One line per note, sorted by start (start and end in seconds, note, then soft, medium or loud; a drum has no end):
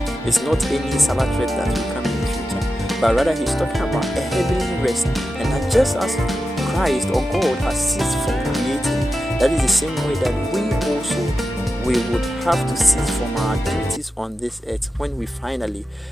0.00 1.18 C3 medium
0.00 1.18 A#3 medium
0.00 1.20 A#3 medium
0.00 1.18 D4 medium
0.00 1.20 D4 medium
0.00 1.18 E4 medium
0.00 1.22 E4 medium
0.00 1.21 G4 medium
0.00 1.22 A#4 medium
0.06 0.14 A#1 soft
0.06 0.15 A#3 medium
0.06 closed hi-hat loud
0.06 tambourine medium
0.24 0.32 A#1 medium
0.35 0.65 A#3 medium
0.35 closed hi-hat medium
0.35 tambourine medium
0.53 0.60 C2 loud
0.53 kick loud
0.53 closed hi-hat medium
0.63 0.81 C4 loud
0.63 snare loud
0.63 clap medium
0.63 closed hi-hat medium
0.63 tambourine medium
0.83 1.18 C4 medium
0.91 1.05 D2 medium
0.91 1.10 D4 medium
0.91 1.10 E4 medium
0.91 1.11 A#4 medium
0.91 closed hi-hat medium
0.91 tambourine medium
1.09 1.17 F#1 medium
1.09 closed hi-hat medium
1.19 1.40 G1 loud
1.19 3.44 G3 medium
1.19 1.43 A#3 medium
1.19 1.43 D4 medium
1.19 2.08 D4 loud
1.19 1.43 F4 medium
1.19 3.44 F4 medium
1.19 3.44 A4 medium
1.19 1.43 A4 medium
1.19 3.44 A#4 medium
1.19 kick loud
1.19 closed hi-hat medium
1.19 tambourine medium
1.48 2.34 A#3 medium
1.48 2.35 D4 medium
1.48 2.35 F4 medium
1.48 2.35 G4 medium
1.48 closed hi-hat loud
1.65 1.74 A#1 medium
1.65 1.78 A#3 medium
1.65 1.78 F4 medium
1.65 1.78 A4 medium
1.65 kick medium
1.65 closed hi-hat medium
1.76 snare loud
1.76 clap loud
1.76 closed hi-hat medium
1.76 tambourine loud
2.04 2.26 D2 loud
2.04 2.23 A#3 medium
2.04 2.90 A#3 loud
2.04 2.23 F4 medium
2.04 2.23 A4 medium
2.04 snare medium
2.04 open hi-hat medium
2.04 tambourine medium
2.23 kick medium
2.23 closed hi-hat medium
2.33 2.40 G2 soft
2.33 closed hi-hat medium
2.33 tambourine medium
2.51 2.58 G2 loud
2.62 kick loud
2.62 closed hi-hat medium
2.62 tambourine medium
2.79 2.87 G1 medium
2.79 closed hi-hat soft
2.90 3.07 A#3 medium
2.90 snare loud
2.90 clap medium
2.90 closed hi-hat medium
2.90 tambourine loud
3.07 3.13 C4 medium
3.07 kick medium
3.18 3.75 D4 loud
3.18 closed hi-hat medium
3.18 tambourine medium
3.36 closed hi-hat medium
3.46 3.67 C2 loud
3.46 5.70 C3 medium
3.46 3.69 A#3 medium
3.46 5.71 A#3 medium
3.46 3.69 D4 medium
3.46 5.71 D4 medium
3.46 5.70 E4 medium
3.46 3.70 E4 medium
3.46 3.70 G4 medium
3.46 closed hi-hat medium
3.46 tambourine medium
3.74 4.61 A#3 medium
3.74 4.61 D4 medium
3.74 4.61 E4 medium
3.74 4.27 E4 loud
3.74 4.61 A4 medium
3.74 kick loud
3.74 closed hi-hat medium
3.92 4.00 D2 loud
3.92 4.05 D4 medium
3.92 4.05 E4 medium
3.92 4.05 A#4 medium
3.92 closed hi-hat medium
4.03 snare loud
4.03 clap medium
4.03 closed hi-hat medium
4.03 tambourine loud
4.31 4.52 C2 medium
4.31 4.61 C4 medium
4.31 4.50 D4 medium
4.31 4.50 E4 medium
4.31 4.50 A#4 medium
4.31 open hi-hat medium
4.31 tambourine medium
4.49 kick loud
4.49 closed hi-hat medium
4.60 4.67 A#1 medium
4.60 5.16 A#3 medium
4.60 closed hi-hat medium
4.60 tambourine medium
4.77 4.85 A#1 medium
4.88 closed hi-hat medium
4.88 tambourine medium
5.05 5.13 C2 medium
5.05 kick medium
5.05 closed hi-hat medium
5.16 5.35 A#3 medium
5.16 snare loud
5.16 clap medium
5.16 closed hi-hat medium
5.16 tambourine loud
5.36 5.74 C4 medium
5.44 5.57 D2 loud
5.44 5.63 D4 medium
5.44 5.63 E4 medium
5.44 5.63 A#4 medium
5.44 kick loud
5.44 open hi-hat medium
5.44 tambourine medium
5.62 5.70 F#1 medium
5.62 closed hi-hat medium
5.72 5.93 G1 loud
5.72 7.97 G3 medium
5.72 5.96 A#3 medium
5.72 7.96 A#3 medium
5.72 5.96 D4 medium
5.72 6.00 D4 loud
5.72 7.97 F4 medium
5.72 5.96 F4 medium
5.72 7.97 A4 medium
5.72 5.96 A4 medium
5.72 kick loud
5.72 closed hi-hat medium
5.72 tambourine medium
5.72 shaker medium
5.90 shaker medium
6.01 6.87 A#3 medium
6.01 6.60 A#3 medium
6.01 6.87 D4 medium
6.01 6.88 F4 medium
6.01 6.88 A4 medium
6.01 closed hi-hat medium
6.01 shaker medium
6.18 6.26 A#1 loud
6.18 6.31 A#3 medium
6.18 6.31 F4 medium
6.18 6.31 A4 medium
6.18 kick medium
6.18 closed hi-hat soft
6.18 shaker medium
6.29 snare loud
6.29 clap loud
6.29 closed hi-hat medium
6.29 tambourine loud
6.29 shaker medium
6.47 shaker soft
6.57 6.78 D2 medium
6.57 6.76 A#3 medium
6.57 6.84 C4 medium
6.57 6.76 F4 medium
6.57 6.76 A4 medium
6.57 snare medium
6.57 open hi-hat medium
6.57 tambourine medium
6.57 shaker soft
6.75 kick loud
6.75 closed hi-hat medium
6.75 shaker soft
6.85 6.93 G2 medium
6.85 7.34 D4 medium
6.85 closed hi-hat loud
6.85 tambourine medium
6.85 shaker medium
7.03 7.11 G2 loud
7.03 shaker medium
7.14 kick loud
7.14 closed hi-hat medium
7.14 tambourine medium
7.14 shaker medium
7.32 7.40 G1 loud
7.32 7.44 F4 medium
7.32 closed hi-hat soft
7.32 shaker soft
7.42 7.62 C4 loud
7.42 snare loud
7.42 clap medium
7.42 closed hi-hat medium
7.42 tambourine loud
7.42 shaker medium
7.60 8.01 D4 loud
7.60 kick loud
7.60 shaker soft
7.70 closed hi-hat medium
7.70 tambourine medium
7.70 shaker medium
7.89 closed hi-hat medium
7.89 shaker medium
7.99 8.20 C2 loud
7.99 10.23 C3 medium
7.99 8.22 A#3 medium
7.99 10.23 A#3 medium
7.99 8.22 D4 medium
7.99 10.23 D4 medium
7.99 10.23 E4 medium
7.99 8.22 E4 medium
7.99 8.26 E4 loud
7.99 8.23 G4 medium
7.99 closed hi-hat medium
7.99 tambourine medium
7.99 shaker medium
8.17 shaker medium
8.27 9.13 A#3 medium
8.27 8.81 C4 loud
8.27 9.14 D4 medium
8.27 9.14 E4 medium
8.27 9.14 G4 medium
8.27 kick loud
8.27 closed hi-hat medium
8.27 shaker soft
8.45 8.53 D2 loud
8.45 8.57 D4 medium
8.45 8.57 E4 medium
8.45 8.58 A#4 medium
8.45 closed hi-hat medium
8.45 shaker medium
8.55 snare loud
8.55 clap loud
8.55 closed hi-hat medium
8.55 tambourine loud
8.55 shaker medium
8.73 shaker soft
8.84 9.05 C2 medium
8.84 9.03 D4 medium
8.84 9.13 D4 loud
8.84 9.03 E4 medium
8.84 9.03 A#4 medium
8.84 open hi-hat medium
8.84 tambourine medium
8.84 shaker soft
9.02 kick loud
9.02 closed hi-hat medium
9.02 shaker soft
9.12 9.20 A#1 soft
9.12 9.60 E4 loud
9.12 closed hi-hat medium
9.12 tambourine medium
9.12 shaker medium
9.30 9.38 A#1 medium
9.30 shaker medium
9.40 closed hi-hat medium
9.40 tambourine medium
9.40 shaker medium
9.58 9.66 C2 loud
9.58 9.70 G4 loud
9.58 kick loud
9.58 closed hi-hat soft
9.58 shaker medium
9.68 9.75 A#3 medium
9.68 snare loud
9.68 clap medium
9.68 closed hi-hat medium
9.68 tambourine medium
9.68 shaker medium
9.87 10.27 C4 medium
9.87 shaker soft
9.97 10.10 D2 medium
9.97 10.16 D4 medium
9.97 10.16 E4 medium
9.97 10.16 A#4 medium
9.97 closed hi-hat medium
9.97 tambourine medium
9.97 shaker medium
10.15 10.22 F#1 medium
10.15 closed hi-hat medium
10.15 shaker medium
10.25 10.46 G1 loud
10.25 12.50 F3 medium
10.25 12.50 G3 medium
10.25 10.48 A#3 medium
10.25 10.49 D4 medium
10.25 11.11 E4 loud
10.25 10.49 F4 medium
10.25 12.49 A4 medium
10.25 10.49 A4 medium
10.25 12.50 A#4 medium
10.25 kick loud
10.25 closed hi-hat medium
10.25 tambourine medium
10.25 shaker medium
10.44 shaker medium
10.54 11.41 F3 medium
10.54 11.40 A#3 medium
10.54 11.40 D4 medium
10.54 11.41 C5 medium
10.54 closed hi-hat medium
10.54 shaker soft
10.71 10.79 A#1 loud
10.71 10.84 A#3 medium
10.71 10.84 F4 medium
10.71 10.84 A4 medium
10.71 kick medium
10.71 closed hi-hat medium
10.71 shaker medium
10.82 snare loud
10.82 clap loud
10.82 closed hi-hat medium
10.82 tambourine loud
10.82 shaker medium
11.00 shaker medium
11.09 11.31 D2 medium
11.09 11.29 A#3 medium
11.09 11.19 D4 loud
11.09 11.29 F4 medium
11.09 11.29 A4 medium
11.09 snare medium
11.09 open hi-hat medium
11.09 tambourine medium
11.09 shaker soft
11.28 kick loud
11.28 closed hi-hat medium
11.28 shaker soft
11.38 11.46 G2 soft
11.38 11.96 A#3 medium
11.38 closed hi-hat loud
11.38 tambourine medium
11.38 shaker medium
11.57 11.65 G2 loud
11.57 shaker medium
11.67 kick loud
11.67 closed hi-hat medium
11.67 tambourine medium
11.67 shaker soft
11.84 11.93 G1 loud
11.84 closed hi-hat soft
11.84 shaker medium
11.95 12.13 A#3 loud
11.95 snare loud
11.95 clap medium
11.95 closed hi-hat medium
11.95 tambourine loud
11.95 shaker medium
12.13 12.49 C4 loud
12.13 kick medium
12.13 shaker soft
12.23 closed hi-hat medium
12.23 tambourine medium
12.23 shaker medium
12.41 closed hi-hat medium
12.41 shaker medium
12.52 12.73 C2 loud
12.52 13.64 C3 medium
12.52 12.75 A#3 medium
12.52 13.64 A#3 medium
12.52 13.64 D4 medium
12.52 12.75 D4 medium
12.52 12.61 D4 loud
12.52 13.97 E4 medium
12.52 12.75 E4 medium
12.52 12.76 G4 medium
12.52 closed hi-hat medium
12.52 tambourine medium
12.52 shaker medium
12.69 shaker medium
12.80 13.65 A#3 medium
12.80 13.66 A#3 loud
12.80 13.65 D4 medium
12.80 13.65 E4 medium
12.80 13.65 G4 medium
12.80 kick loud
12.80 closed hi-hat medium
12.80 shaker soft
12.97 13.06 D2 loud
12.97 13.10 D4 medium
12.97 13.10 E4 medium
12.97 13.10 A#4 medium
12.97 closed hi-hat medium
12.97 shaker medium
13.08 snare loud
13.08 clap loud
13.08 closed hi-hat medium
13.08 tambourine medium
13.08 shaker medium
13.26 shaker medium
13.35 13.58 C2 medium
13.35 13.55 D4 medium
13.35 13.55 E4 medium
13.35 13.55 A#4 medium
13.35 open hi-hat medium
13.35 tambourine medium
13.35 shaker soft
13.54 kick loud
13.54 closed hi-hat medium
13.54 shaker soft
13.65 13.79 F1 loud
13.65 13.97 F3 medium
13.65 13.73 G#3 medium
13.65 13.97 A3 medium
13.65 13.97 C4 medium
13.65 13.97 E4 medium
13.65 13.97 G4 medium
13.65 13.97 A4 medium
13.65 closed hi-hat loud
13.65 tambourine medium
13.65 shaker medium
13.72 13.97 A3 medium
13.83 13.91 G1 loud
13.83 shaker medium
13.93 closed hi-hat medium
13.93 tambourine medium
13.93 shaker soft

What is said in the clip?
It's not any Sabbath rest that will come in future, but rather he's talking about a heavenly rest, and that just as Christ or God has ceased from creating, that is the same way that we also we would have to cease from our duties on this earth when we finally